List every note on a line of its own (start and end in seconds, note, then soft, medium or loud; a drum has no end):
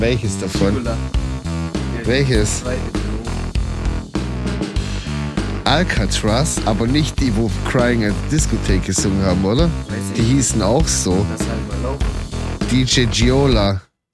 0.00 0.14 C2 loud
0.24 0.45 G2 medium
0.24 open hi-hat medium
0.54 0.75 C2 medium
0.54 snare loud
0.54 open hi-hat medium
0.85 1.05 C2 medium
0.85 open hi-hat medium
1.14 1.35 C2 medium
1.14 kick loud
1.14 open hi-hat medium
1.44 1.65 E2 medium
1.44 open hi-hat medium
1.75 1.95 C2 medium
1.75 snare loud
1.75 open hi-hat medium
2.04 2.25 C2 medium
2.04 open hi-hat medium
2.35 2.55 E1 medium
2.35 kick loud
2.35 open hi-hat medium
2.65 2.85 E1 medium
2.65 open hi-hat medium
2.95 3.16 G#1 loud
2.95 snare medium
2.95 open hi-hat medium
3.25 3.46 E1 medium
3.25 open hi-hat medium
3.55 3.96 E1 medium
3.55 kick loud
3.55 open hi-hat medium
3.85 kick medium
3.85 open hi-hat medium
4.15 4.57 B1 medium
4.15 snare loud
4.15 open hi-hat medium
4.45 snare medium
4.61 snare medium
4.76 4.97 G1 medium
4.76 kick loud
4.76 open hi-hat medium
4.76 crash loud
5.07 5.27 D2 medium
5.07 open hi-hat medium
5.37 5.57 G1 loud
5.37 snare loud
5.37 open hi-hat medium
5.67 5.87 G1 medium
5.67 open hi-hat medium
5.97 6.17 G1 medium
5.97 kick loud
5.97 open hi-hat medium
6.27 6.47 B1 medium
6.27 open hi-hat medium
6.56 6.77 G1 loud
6.56 snare loud
6.56 open hi-hat medium
6.87 7.07 G1 loud
6.87 open hi-hat medium
7.18 7.38 G1 medium
7.18 kick loud
7.18 open hi-hat medium
7.48 7.68 G1 medium
7.48 open hi-hat medium
7.78 7.99 B1 medium
7.78 snare loud
7.78 open hi-hat medium
8.08 8.29 G1 medium
8.08 open hi-hat medium
8.39 8.80 G1 medium
8.39 kick loud
8.39 open hi-hat medium
8.68 kick medium
8.68 open hi-hat medium
8.98 9.40 D2 medium
8.98 snare loud
8.98 open hi-hat medium
9.29 snare soft
9.29 open hi-hat soft
9.59 9.80 C2 medium
9.59 kick loud
9.59 open hi-hat medium
9.90 10.10 G2 medium
9.90 open hi-hat medium
10.20 10.40 C2 medium
10.20 snare loud
10.20 open hi-hat medium
10.49 10.70 C2 medium
10.49 open hi-hat medium
10.80 11.01 C2 loud
10.80 kick loud
10.80 open hi-hat medium
11.10 11.31 E2 loud
11.10 open hi-hat medium
11.40 11.61 C2 medium
11.40 snare loud
11.40 open hi-hat medium
11.71 11.92 C2 medium
11.71 open hi-hat medium
12.00 12.22 E1 loud
12.00 kick loud
12.00 open hi-hat medium
12.32 12.52 E1 medium
12.32 open hi-hat medium
12.61 12.82 G#1 medium
12.61 snare loud
12.61 open hi-hat medium
12.92 13.13 E1 medium
12.92 open hi-hat medium
13.22 13.64 E1 loud
13.22 kick loud
13.22 open hi-hat medium
13.52 kick medium
13.52 open hi-hat medium